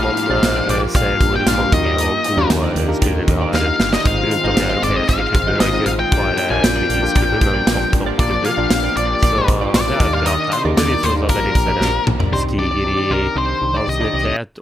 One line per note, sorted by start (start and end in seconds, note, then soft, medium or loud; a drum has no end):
0.00 0.17 A#2 medium
0.00 0.18 F3 medium
0.00 1.69 F3 medium
0.00 0.15 A#3 medium
0.00 0.20 A#3 medium
0.00 1.69 A#3 medium
0.00 0.21 D4 medium
0.00 0.21 F4 medium
0.00 4.02 F4 medium
0.00 0.21 G4 medium
0.00 4.02 G4 medium
0.00 0.21 A#4 medium
0.00 0.70 F5 loud
0.00 muted clean electric guitar stroke soft
0.16 0.42 F3 soft
0.16 0.42 A#3 medium
0.16 muted clean electric guitar stroke soft
0.16 closed hi-hat medium
0.29 0.39 A#1 loud
0.29 1.08 A#3 medium
0.29 1.08 D4 medium
0.29 1.09 F4 medium
0.29 0.42 F4 soft
0.29 1.09 G4 medium
0.29 0.43 G4 medium
0.29 1.09 A#4 medium
0.29 0.43 D5 medium
0.42 0.61 A#1 loud
0.42 0.92 A#2 medium
0.42 0.94 F3 medium
0.42 0.96 A#3 medium
0.42 snare loud
0.42 closed hi-hat medium
0.42 tambourine medium
0.56 0.67 F4 medium
0.56 0.68 G4 medium
0.56 0.69 D5 medium
0.68 0.87 A#1 loud
0.68 0.85 F4 medium
0.68 0.82 G4 medium
0.68 0.80 D5 medium
0.68 0.77 D5 medium
0.68 closed hi-hat medium
0.82 muted clean electric guitar stroke medium
0.93 1.14 A#1 loud
0.93 1.72 A#2 medium
0.93 1.73 F3 medium
0.93 1.72 A#3 medium
0.93 1.11 F4 medium
0.93 1.08 G4 medium
0.93 1.06 D5 loud
0.93 1.32 F5 medium
0.93 kick loud
0.93 closed hi-hat medium
1.08 muted clean electric guitar stroke medium
1.20 1.39 A#1 medium
1.20 muted clean electric guitar stroke soft
1.20 kick medium
1.20 closed hi-hat medium
1.34 1.46 F4 soft
1.34 1.46 G4 medium
1.34 1.47 D5 medium
1.34 1.48 G5 loud
1.46 1.65 A#1 medium
1.46 1.63 F4 medium
1.46 1.60 G4 medium
1.46 1.59 D5 loud
1.46 1.73 F5 loud
1.46 snare loud
1.46 closed hi-hat loud
1.46 tambourine medium
1.58 1.70 A#3 medium
1.58 1.72 D4 medium
1.58 1.72 F4 medium
1.58 1.71 G4 medium
1.58 1.72 A#4 medium
1.58 muted clean electric guitar stroke medium
1.71 2.10 D#2 loud
1.71 6.08 D#3 medium
1.71 2.49 D#3 medium
1.71 2.24 A#3 medium
1.71 4.03 A#3 medium
1.71 2.24 A#3 medium
1.71 2.23 D#4 medium
1.71 2.24 D#4 medium
1.71 2.24 G4 medium
1.71 2.24 A#4 medium
1.71 2.47 D#5 medium
1.71 muted clean electric guitar stroke soft
1.71 kick loud
1.71 closed hi-hat medium
1.86 1.97 D#4 medium
1.86 1.98 G4 medium
1.86 1.99 D5 medium
1.98 2.15 D#4 medium
1.98 2.12 G4 medium
1.98 2.11 D5 medium
1.98 closed hi-hat loud
2.12 muted clean electric guitar stroke soft
2.23 2.50 A#3 soft
2.23 2.50 D#4 medium
2.23 muted clean electric guitar stroke soft
2.23 closed hi-hat medium
2.36 2.46 D#2 loud
2.36 2.76 A#3 medium
2.36 2.76 D4 medium
2.36 2.76 D#4 medium
2.36 2.50 D#4 soft
2.36 2.77 G4 medium
2.36 2.51 G4 medium
2.36 2.77 A#4 loud
2.36 2.50 D5 medium
2.49 2.69 D#2 loud
2.49 3.00 D#3 medium
2.49 3.02 A#3 medium
2.49 3.05 D#4 medium
2.49 snare loud
2.49 closed hi-hat loud
2.49 tambourine medium
2.64 2.75 D#4 medium
2.64 2.76 G4 medium
2.64 2.76 D5 medium
2.76 2.95 D#2 loud
2.76 2.93 D#4 medium
2.76 2.89 G4 medium
2.76 2.88 D5 medium
2.76 closed hi-hat medium
2.88 3.67 A#3 medium
2.88 3.67 D4 medium
2.88 3.67 D#4 medium
2.88 3.67 G4 medium
2.88 3.68 A#4 loud
2.88 muted clean electric guitar stroke medium
3.00 3.21 D#2 loud
3.00 4.06 D#3 medium
3.00 4.06 A#3 medium
3.00 3.18 D#4 medium
3.00 3.15 G4 medium
3.00 3.14 D5 medium
3.00 kick loud
3.00 closed hi-hat loud
3.05 6.16 D#4 loud
3.15 muted clean electric guitar stroke medium
3.28 3.47 D#2 loud
3.28 muted clean electric guitar stroke soft
3.28 kick loud
3.28 closed hi-hat medium
3.41 3.52 D#4 soft
3.41 3.54 G4 medium
3.41 3.54 D5 medium
3.53 3.72 D#2 loud
3.53 3.70 D#4 medium
3.53 3.67 G4 medium
3.53 3.66 D5 loud
3.53 3.93 F5 medium
3.53 snare medium
3.67 muted clean electric guitar stroke medium
3.80 3.98 G1 medium
3.80 muted clean electric guitar stroke soft
3.80 snare medium
3.93 4.05 D#4 medium
3.93 4.06 G4 medium
3.93 4.05 D5 medium
3.93 4.07 D#5 medium
3.93 snare loud
4.04 4.24 G#1 loud
4.04 4.55 G#2 medium
4.04 4.57 D#3 medium
4.04 6.10 G#3 medium
4.04 4.58 G#3 medium
4.04 4.34 C4 medium
4.04 6.10 C4 medium
4.04 4.34 D#4 medium
4.04 4.35 F4 medium
4.04 4.22 F4 medium
4.04 6.10 F4 medium
4.04 4.35 G#4 medium
4.04 4.35 C5 medium
4.04 4.18 C5 medium
4.04 4.17 D#5 medium
4.04 4.83 F5 loud
4.04 kick loud
4.04 closed hi-hat medium
4.18 muted clean electric guitar stroke medium
4.31 muted clean electric guitar stroke soft
4.31 closed hi-hat medium
4.43 4.54 G#1 loud
4.43 5.22 C4 medium
4.43 5.22 D#4 medium
4.43 5.22 F4 medium
4.43 4.56 F4 soft
4.43 5.23 G#4 medium
4.43 5.23 C5 medium
4.43 4.57 C5 medium
4.43 4.57 D#5 medium
4.56 4.76 G#1 loud
4.56 5.07 G#2 medium
4.56 5.09 D#3 medium
4.56 5.10 G#3 medium
4.56 muted clean electric guitar stroke soft
4.56 snare loud
4.56 closed hi-hat loud
4.56 tambourine medium
4.69 4.82 F4 medium
4.69 4.82 C5 medium
4.69 4.83 D#5 medium
4.83 5.01 G#1 loud
4.83 4.99 F4 medium
4.83 4.96 C5 medium
4.83 4.96 D5 medium
4.83 4.95 D#5 medium
4.83 closed hi-hat medium
4.96 5.08 D#5 medium
4.96 muted clean electric guitar stroke soft
5.08 5.28 G#1 loud
5.08 6.11 G#2 medium
5.08 6.13 D#3 medium
5.08 5.25 F4 medium
5.08 5.22 C5 medium
5.08 5.20 D#5 medium
5.08 5.57 F5 medium
5.08 kick medium
5.08 closed hi-hat loud
5.13 6.14 G#3 medium
5.21 muted clean electric guitar stroke soft
5.34 5.53 G#1 medium
5.34 muted clean electric guitar stroke soft
5.34 kick loud
5.34 closed hi-hat medium
5.47 5.59 F4 medium
5.47 5.60 C5 medium
5.47 5.60 D#5 medium
5.60 5.79 G#1 medium
5.60 5.77 F4 medium
5.60 5.73 C5 medium
5.60 5.86 D#5 medium
5.60 5.72 D#5 medium
5.60 snare loud
5.60 closed hi-hat loud
5.60 tambourine medium
5.73 6.03 C4 medium
5.73 6.03 D#4 medium
5.73 6.03 F4 medium
5.73 6.03 G#4 medium
5.73 6.03 C5 medium
5.73 muted clean electric guitar stroke medium
5.86 6.05 A1 medium
5.86 5.91 F5 loud
5.86 muted clean electric guitar stroke soft
5.86 closed hi-hat medium
5.99 6.11 F4 medium
5.99 6.12 C5 medium
5.99 6.12 D#5 medium
5.99 6.37 G5 loud
6.11 6.31 A#1 loud
6.11 6.38 G2 medium
6.11 6.39 D3 medium
6.11 9.96 F3 medium
6.11 6.36 G3 medium
6.11 6.41 A#3 medium
6.11 11.25 A#3 medium
6.11 6.42 D4 medium
6.11 9.96 D4 medium
6.11 6.42 F4 medium
6.11 6.29 F4 medium
6.11 8.17 G4 loud
6.11 6.42 G4 medium
6.11 6.42 A#4 medium
6.11 6.25 A#4 medium
6.11 6.24 D5 loud
6.11 kick loud
6.11 closed hi-hat medium
6.25 muted clean electric guitar stroke soft
6.37 6.63 D3 soft
6.37 6.64 G3 medium
6.37 6.50 G5 loud
6.37 muted clean electric guitar stroke soft
6.37 closed hi-hat medium
6.50 6.60 A#1 loud
6.50 6.90 A#3 medium
6.50 6.90 D4 medium
6.50 6.90 F4 medium
6.50 6.62 F4 medium
6.50 6.90 G4 medium
6.50 6.91 A#4 medium
6.50 6.63 A#4 medium
6.50 6.63 D5 medium
6.50 6.63 G#5 loud
6.63 6.82 A#1 loud
6.63 7.13 G2 medium
6.63 7.17 D3 medium
6.63 7.19 G3 medium
6.63 7.93 G5 loud
6.63 snare loud
6.63 closed hi-hat loud
6.63 tambourine medium
6.76 6.88 F4 medium
6.76 6.89 A#4 medium
6.76 6.89 D5 medium
6.89 7.08 A#1 loud
6.89 7.06 F4 medium
6.89 7.03 A#4 medium
6.89 7.01 D5 medium
6.89 closed hi-hat medium
7.02 7.81 A#3 medium
7.02 7.81 D4 medium
7.02 7.81 F4 medium
7.02 7.81 G4 medium
7.02 7.81 A#4 medium
7.02 muted clean electric guitar stroke soft
7.14 7.34 A#1 loud
7.14 8.18 G2 medium
7.14 8.19 D3 medium
7.14 7.32 F4 medium
7.14 7.29 A#4 medium
7.14 7.28 D5 medium
7.14 kick medium
7.14 closed hi-hat loud
7.19 8.20 G3 medium
7.29 muted clean electric guitar stroke soft
7.41 7.60 A#1 loud
7.41 muted clean electric guitar stroke medium
7.41 kick medium
7.41 closed hi-hat medium
7.54 7.66 F4 medium
7.54 7.67 A#4 medium
7.54 7.67 D5 medium
7.67 7.86 A#1 loud
7.67 7.84 F4 medium
7.67 7.80 A#4 loud
7.67 7.79 D5 loud
7.67 snare loud
7.67 closed hi-hat loud
7.67 tambourine medium
7.80 muted clean electric guitar stroke medium
7.93 8.12 A1 medium
7.93 muted clean electric guitar stroke soft
7.93 kick medium
7.93 closed hi-hat medium
8.06 8.18 F4 medium
8.06 8.20 A#4 medium
8.06 8.19 D5 medium
8.18 8.38 A#1 loud
8.18 8.45 A#2 medium
8.18 8.45 F3 medium
8.18 8.48 A#3 medium
8.18 8.42 A#3 loud
8.18 8.48 D4 medium
8.18 8.48 F4 medium
8.18 8.36 F4 medium
8.18 8.48 G4 medium
8.18 9.98 G4 medium
8.18 8.32 G4 medium
8.18 8.49 A#4 medium
8.18 8.45 D5 loud
8.18 8.31 D5 loud
8.18 kick loud
8.18 closed hi-hat medium
8.33 muted clean electric guitar stroke soft
8.44 8.70 F3 soft
8.44 8.70 A#3 soft
8.44 8.97 F5 loud
8.44 muted clean electric guitar stroke soft
8.44 closed hi-hat medium
8.57 8.67 A#1 loud
8.57 9.36 A#3 medium
8.57 9.36 D4 medium
8.57 9.36 F4 medium
8.57 8.70 F4 medium
8.57 9.37 G4 medium
8.57 8.71 G4 medium
8.57 9.37 A#4 medium
8.57 8.71 D5 medium
8.69 8.89 A#1 loud
8.69 9.20 A#2 medium
8.69 9.21 F3 medium
8.69 9.23 A#3 medium
8.69 snare loud
8.69 closed hi-hat medium
8.69 tambourine medium
8.84 8.96 F4 medium
8.84 8.97 G4 medium
8.84 8.97 D5 medium
8.96 9.15 A#1 medium
8.96 9.13 F4 medium
8.96 9.10 G4 medium
8.96 9.45 D5 medium
8.96 9.09 D5 medium
8.96 closed hi-hat medium
9.10 muted clean electric guitar stroke soft
9.21 9.41 A#1 loud
9.21 10.00 A#2 medium
9.21 10.00 F3 medium
9.21 10.01 A#3 medium
9.21 9.39 F4 medium
9.21 9.36 G4 medium
9.21 9.35 D5 medium
9.21 kick loud
9.21 closed hi-hat loud
9.36 muted clean electric guitar stroke medium
9.48 9.67 A#1 medium
9.48 muted clean electric guitar stroke soft
9.48 kick loud
9.48 closed hi-hat medium
9.61 9.73 F4 medium
9.61 9.74 G4 medium
9.61 9.74 D5 medium
9.74 9.93 A#1 medium
9.74 9.90 F4 medium
9.74 9.87 G4 medium
9.74 9.86 D5 loud
9.74 10.11 D5 medium
9.74 snare loud
9.74 closed hi-hat loud
9.74 tambourine medium
9.86 9.98 A#3 medium
9.86 9.98 D4 medium
9.86 10.00 F4 medium
9.86 9.99 G4 medium
9.86 9.99 A#4 medium
9.86 muted clean electric guitar stroke medium
9.99 10.37 D#2 loud
9.99 11.28 D#3 medium
9.99 10.53 D#3 medium
9.99 10.51 A#3 medium
9.99 10.52 A#3 medium
9.99 10.52 D4 medium
9.99 10.52 D#4 medium
9.99 10.50 D#4 medium
9.99 10.52 G4 medium
9.99 12.31 G4 medium
9.99 10.52 A#4 medium
9.99 12.30 D5 medium
9.99 muted clean electric guitar stroke soft
9.99 kick loud
9.99 closed hi-hat medium
10.13 10.25 D#4 soft
10.13 10.26 G4 medium
10.13 10.26 D5 medium
10.13 10.26 F5 loud
10.26 10.43 D#4 medium
10.26 10.39 G4 medium
10.26 10.38 D5 medium
10.26 10.51 D#5 loud
10.26 closed hi-hat loud
10.39 muted clean electric guitar stroke soft
10.51 10.77 A#3 soft
10.51 10.77 D#4 medium
10.51 10.60 C5 loud
10.51 muted clean electric guitar stroke soft
10.51 closed hi-hat medium
10.64 10.74 D#2 loud
10.64 11.04 A#3 medium
10.64 11.04 D4 medium
10.64 11.04 D#4 medium
10.64 10.77 D#4 medium
10.64 11.04 G4 medium
10.64 10.78 G4 medium
10.64 11.04 A#4 medium
10.64 10.78 D5 medium
10.76 10.96 D#2 loud
10.76 11.29 D#3 medium
10.76 11.30 A#3 medium
10.76 11.30 D#4 medium
10.76 11.04 D5 loud
10.76 muted clean electric guitar stroke soft
10.76 snare loud
10.76 closed hi-hat loud
10.76 tambourine medium
10.92 11.03 D#4 soft
10.92 11.04 G4 medium
10.92 11.04 D5 medium
11.03 11.31 D#2 loud
11.03 11.20 D#4 medium
11.03 11.17 G4 medium
11.03 11.11 C5 medium
11.03 11.16 D5 medium
11.03 closed hi-hat medium
11.16 11.27 A#3 medium
11.16 11.28 D4 medium
11.16 11.29 D#4 medium
11.16 11.28 G4 medium
11.16 11.28 A#4 medium
11.16 muted clean electric guitar stroke soft
11.28 11.48 A#1 loud
11.28 12.32 A#2 medium
11.28 12.32 F3 medium
11.28 12.34 F3 medium
11.28 12.12 A#3 medium
11.28 12.32 A#3 medium
11.28 12.12 D4 medium
11.28 12.12 F4 medium
11.28 11.46 G4 medium
11.28 12.12 G4 medium
11.28 12.12 A#4 medium
11.28 12.03 A#4 medium
11.28 11.43 A#4 medium
11.28 11.42 D5 medium
11.28 kick medium
11.28 closed hi-hat loud
11.33 12.35 A#3 medium
11.43 muted clean electric guitar stroke soft
11.55 11.74 A#1 loud
11.55 muted clean electric guitar stroke soft
11.55 kick medium
11.55 closed hi-hat medium
11.68 11.79 G4 medium
11.68 11.80 A#4 medium
11.68 11.81 D5 medium
11.80 11.99 A#1 loud
11.80 11.97 G4 medium
11.80 11.94 A#4 medium
11.80 11.92 D5 medium
11.80 snare medium
11.94 muted clean electric guitar stroke medium
12.07 12.26 B1 medium
12.07 muted clean electric guitar stroke soft
12.07 mid tom loud
12.19 12.33 G4 medium
12.19 12.33 A#4 medium
12.19 12.33 D5 medium
12.19 floor tom medium
12.32 12.94 C2 loud
12.32 14.37 D#3 medium
12.32 12.52 C4 medium
12.32 14.37 C4 medium
12.32 12.52 D4 medium
12.32 12.52 D#4 medium
12.32 12.49 D#4 medium
12.32 14.37 G4 medium
12.32 12.53 G4 medium
12.32 12.46 G4 medium
12.32 12.40 C5 medium
12.32 12.44 D5 medium
12.46 muted clean electric guitar stroke soft
12.58 12.78 C4 medium
12.58 12.78 D4 medium
12.58 12.78 D#4 medium
12.58 12.78 G4 medium
12.58 13.12 D5 medium
12.58 muted clean electric guitar stroke soft
12.71 12.83 D#4 soft
12.71 12.84 G4 medium
12.71 12.84 D5 medium
12.84 13.23 C4 medium
12.84 13.23 D4 medium
12.84 13.24 D#4 medium
12.84 13.24 G4 medium
12.84 muted clean electric guitar stroke soft
12.97 13.09 D#4 soft
12.97 13.09 G4 medium
12.97 13.10 D5 medium
13.10 13.29 C2 medium
13.10 13.26 D#4 medium
13.10 13.23 G4 medium
13.10 13.37 A#4 medium
13.10 13.21 D5 medium
13.23 muted clean electric guitar stroke soft
13.35 13.54 C2 loud
13.35 13.55 C4 medium
13.35 13.55 D4 medium
13.35 13.56 D#4 medium
13.35 13.52 D#4 medium
13.35 13.56 G4 medium
13.35 13.49 G4 medium
13.35 13.77 C5 medium
13.35 13.48 D5 medium
13.49 muted clean electric guitar stroke medium
13.62 13.81 C2 medium
13.62 13.91 C4 medium
13.62 13.91 D4 medium
13.62 13.92 D#4 medium
13.62 13.92 G4 medium
13.62 muted clean electric guitar stroke soft
13.75 13.87 D#4 soft
13.75 13.87 G4 medium
13.75 13.88 D5 medium
13.75 13.89 D5 medium
13.88 14.06 C2 loud
13.88 14.37 D#5 medium
13.88 muted clean electric guitar stroke soft
14.00 14.30 C4 medium
14.00 14.30 D4 medium
14.00 14.31 D#4 medium
14.00 14.12 D#4 soft
14.00 14.13 G4 medium
14.00 14.31 G4 medium
14.00 14.14 D5 medium
14.13 14.32 C2 loud
14.13 14.30 D#4 medium
14.13 14.27 G4 medium
14.13 14.26 D5 medium
14.27 muted clean electric guitar stroke soft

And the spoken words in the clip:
man uh, ser hvor mange og gode spillere vi har rundt om i europeiske klubber, og ikke bare middelsklubber, men topp-topp-klubber. Så det er et bra tegn, og det viser også at Eliteserien stiger i ansiennitet